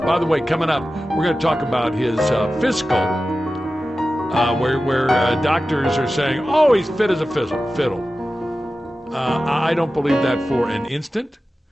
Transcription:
X:1
M:2/4
L:1/16
Q:1/4=82
K:Dphr
V:1 name="Upright piano"
[FBd]6 g2 | f4 [Ace]4 | [K:Ebm] [Beg]6 b2 | [=dfa]4 [Beg]4 |
[Acf]6 ^d2 | [FB=d]6 z2 | B,4 D2 B,2 |]
V:2 name="Upright piano"
B,,, B, F D E,, G, E B, | A,,, A, E A D,, ^F, E ^F | [K:Ebm] G,, G, E G E B, E G | F,, =D, F =D G,, E, E B, |
A,,, G, E G =A,,, ^F, ^D ^F | B,,, F, F B, F B, F B, | [E,,,E,,]4 [GBe]4 |]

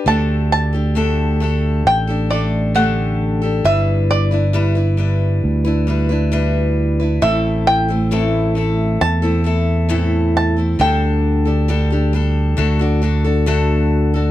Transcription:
X:1
M:4/4
L:1/16
Q:1/4=67
K:Dmix
V:1 name="Five-string banjo"
a2 a6 g2 d2 f4 | e2 d6 z8 | e2 g4 z2 a6 a2 | g6 z8 z2 |]
V:2 name="Steel-string acoustic guitar"
[D,A,DGA]3 [DGA] [D,A,DGA]2 [A,DGA]3 [DGA] [A,DGA]2 [D,A,DGA]3 [DGA] | [G,DEB]3 [DEB] [G,DEB] [DEB] [G,DEB]3 [DEB] [G,DEB] [DEB] [G,DEB]3 [DEB] | [A,,E,A,CEA]3 [A,CEA] [A,,E,A,CEA]2 [A,CEA]3 [A,CEA] [A,CEA]2 [A,,E,A,CEA]3 [A,CEA] | [D,G,DGA]3 [DGA] [D,G,DGA] [DGA] [G,DGA]2 [D,A,DFA] [DFA] [A,DFA] [DFA] [D,A,DFA]3 [DFA] |]
V:3 name="Fingered electric bass" clef=bass
D,,8 A,,,8 | G,,,8 D,,8 | A,,,8 E,,8 | D,,8 D,,8 |]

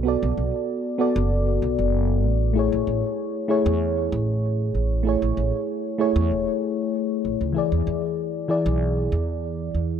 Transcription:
X:1
M:4/4
L:1/16
Q:1/4=96
K:A
V:1 name="FM electric piano"
[B,FAd]6 [B,FAd]2 z8 | [A,EGc]6 [A,EGc]2 z8 | [A,EGc]6 [A,EGc]2 z8 | [E,EGd]6 [E,EGd]2 z8 |]
V:2 name="Upright bass" clef=bass
B,,, B,,, B,,, z4 F,,,3 B,,, F,,,3 A,,,2- | A,,, A,,, A,,, z4 E,,3 A,,,4 A,,,2- | A,,, A,,, A,,, z4 E,, E,,, z4 z A,,, C,, | z E,, E,, z4 B,,,3 E,,4 E,,2 |]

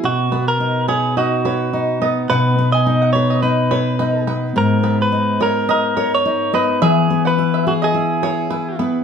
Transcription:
X:1
M:4/4
L:1/16
Q:"Swing 16ths" 1/4=106
K:B
V:1 name="Five-string banjo"
z2 B z3 c2 d2 c z3 d z | f2 z g z f z d2 z c z B z B z | z2 B z3 c2 d2 c z3 d z | e2 z f z e z d2 z c z B z B z |]
V:2 name="Clean electric guitar"
F3 A3 G2 F6 z2 | B3 d3 c2 B6 z2 | A3 B3 A2 A3 c3 B2 | G3 B3 F G6- G z2 |]
V:3 name="Steel-string acoustic guitar"
B,,2 B,2 D2 B2 D2 B2 D2 B,2 | B,,2 B,2 D2 B2 D2 B2 D2 B,2 | G,,2 B,2 D2 A2 D2 A2 D2 B,2 | E,2 B,2 E2 G2 E2 G2 E2 B,2 |]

